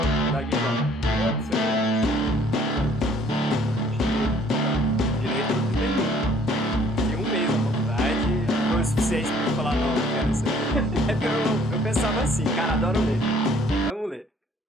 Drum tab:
CC |x-x-x-x-|--------|--------|--------|
HH |--------|o-o-o-o-|o-o-o-o-|o-o-o-o-|
SD |--o---o-|o-o-o-o-|o-o-o-o-|o-o-o-o-|
BD |o---o---|oo-oo---|oo-oo--o|-o-oo---|

CC |--------|--------|--------|
HH |o-o-o-o-|o-o-o-o-|o-o-o-o-|
SD |o-o-o-o-|o-o-o-o-|o-o-o-o-|
BD |oo-oo--o|-o-oo---|oo-oo--o|